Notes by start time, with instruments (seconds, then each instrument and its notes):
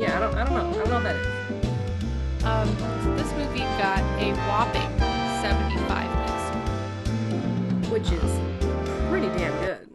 Already playing: alto saxophone C#5
0.07 upright bass C#2, steel-string acoustic guitar A2 G3 C#4 F4, kick, snare, hi-hat pedal, ride
0.32 kick, ride
0.46 upright bass D2, steel-string acoustic guitar D3 A3 C4 F4, alto saxophone F4, kick, ride
0.71 alto saxophone A4, snare
0.85 upright bass F2, steel-string acoustic guitar D3 A3 C4 F4, grand piano G3 C4 F4 A4, kick, snare, hi-hat pedal, ride
0.89 alto saxophone B4
1.10 ride
1.23 upright bass G2, steel-string acoustic guitar G3 B3 F4 A4, kick, ride
1.49 grand piano A3 D4 G4 D5
1.63 upright bass B2, steel-string acoustic guitar G3 B3 F4 A4, kick, snare, hi-hat pedal, ride
1.76 upright bass G2
1.87 upright bass F2, ride
2.01 upright bass C2, steel-string acoustic guitar C3 A#3 E4 A4, saxophone section D3 A#3 C4 E4, kick, ride
2.40 upright bass A#1, steel-string acoustic guitar C3 A#3 E4 A4, trombone section G3 A#3 D4, trumpet section A#3 E4 G4 D5, kick, hi-hat pedal, ride
2.65 snare, ride
2.75 upright bass A1, steel-string acoustic guitar C3, trombone section A#3 E4, trumpet section D5, snare, ride
2.80 trombone section G3, steel-string acoustic guitar A#3 E4 A4, trumpet section D4 G4 A#4 E5, kick
3.04 grand piano E3 D4 G4 A4, kick
3.18 upright bass G1, steel-string acoustic guitar C3 A#3 E4 A4, trombone section G3 A#3 D4, trumpet section A#3 E4 G4 D5, kick, hi-hat pedal, ride
3.43 ride
3.56 upright bass F1, steel-string acoustic guitar F2 D#3 A3, saxophone section C3 G3 D#4, trombone section C4 D#4 G4, trumpet section D#4 A4, kick, ride
3.60 steel-string acoustic guitar D4, trumpet section C5 G5
3.71 snare
3.82 muted upright bass stroke, snare
3.95 upright bass C2, steel-string acoustic guitar F2 D#3 A3 D4, trombone section C4 D#4 G4, trumpet section D#4 A4 C5 G5, kick, hi-hat pedal, ride
4.21 grand piano G3 C4 F4 A4, ride
4.34 upright bass A1, steel-string acoustic guitar F2 D#3 A3 D4, trombone section C3 D#3 A3, trumpet section G4 C5 D#5 A5, kick, ride
4.60 snare
4.73 upright bass A#1, steel-string acoustic guitar F2 D#3 A3 D4, trombone section C3 D#3 A3, trumpet section G4 C5 D#5 A5, kick, hi-hat pedal, ride
4.86 upright bass A1
4.98 upright bass F1, trombone section A#3 E4 G4, trumpet section E4 A#4 D5 G5, kick, crash
5.11 upright bass C2, steel-string acoustic guitar C3 A#3 E4 A4, saxophone section G3 E4
5.50 upright bass D2, steel-string acoustic guitar C3 A#3 E4 A4, kick, hi-hat pedal, ride
5.70 trumpet section B5
5.75 grand piano D3 G3 C4 F4, trombone section E3 G3 C4, trumpet section A#4 E5 G5 C6, snare
5.89 upright bass E2, trombone section A#2 E3 A3, steel-string acoustic guitar C3 A#3 E4 A4, trumpet section G4 D5 E5 A5, kick, snare, ride
6.14 kick
6.27 upright bass F2, steel-string acoustic guitar C3 A#3 E4 A4, kick, hi-hat pedal, ride
6.41 upright bass E2
6.53 upright bass C2, ride
6.66 upright bass G2, steel-string acoustic guitar C3 A#3 E4 A4, kick, ride
7.05 upright bass A2, steel-string acoustic guitar C3 A#3 E4 A4, kick, hi-hat pedal, ride
7.30 grand piano D3 G3 C4 F4, ride
7.43 upright bass A#2, steel-string acoustic guitar C3 A#3 E4 A4, high tom
7.57 high tom
7.70 high tom
7.82 upright bass G2, steel-string acoustic guitar C3 A#3 E4 A4, snare, hi-hat pedal
8.08 muted upright bass stroke, kick, crash
8.21 steel-string acoustic guitar F2 D#3 A3 D4, upright bass F2, saxophone section F3 F4 G4, grand piano G3 C4 F4 A4, kick
8.60 upright bass D#2, steel-string acoustic guitar F2 D#3 A3 D4, trombone section D#3 A3 D4, grand piano G3 C4 F4 G4, trumpet section C4 G4 A4 D5, kick, hi-hat pedal, ride
8.86 ride
8.98 upright bass D2, steel-string acoustic guitar F2 D#3 A3 D4, trombone section A3 C4 D#4, trumpet section C4 G4 A4 D#5, kick
9.37 upright bass C2, steel-string acoustic guitar F2 D#3 A3 D4, trombone section D#3 A3 D4, trumpet section C4 G4 A4 D5, kick, hi-hat pedal, ride
9.63 ride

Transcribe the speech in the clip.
Yeah, I don't. I don't know. I don't know what that is. Um, so this movie got a whopping 75 Metascore. Which is Um, pretty damn good.